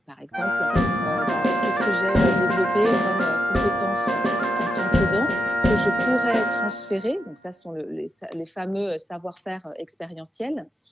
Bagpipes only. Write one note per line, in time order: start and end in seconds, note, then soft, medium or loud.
0.34 6.67 A#2 medium
0.34 6.67 A#3 medium
0.34 0.42 G5 medium
0.42 0.70 F5 medium
0.70 0.76 D#5 medium
0.76 1.18 D5 loud
1.18 1.29 D5 medium
1.18 1.22 F5 medium
1.29 1.77 C5 medium
1.77 1.81 D5 medium
1.81 2.09 A#4 medium
2.09 2.16 C5 medium
2.16 2.50 A#4 medium
2.50 2.57 C5 medium
2.57 2.64 A#4 medium
2.64 2.85 C5 medium
2.85 3.19 D5 medium
3.19 3.55 F5 medium
3.55 4.08 D5 medium
4.08 4.26 C5 medium
4.26 4.39 D5 medium
4.39 4.44 F5 medium
4.44 4.67 C5 medium
4.67 4.71 D5 medium
4.71 4.78 C5 medium
4.78 6.31 A#4 medium
6.31 6.35 C5 medium
6.35 6.67 A#4 medium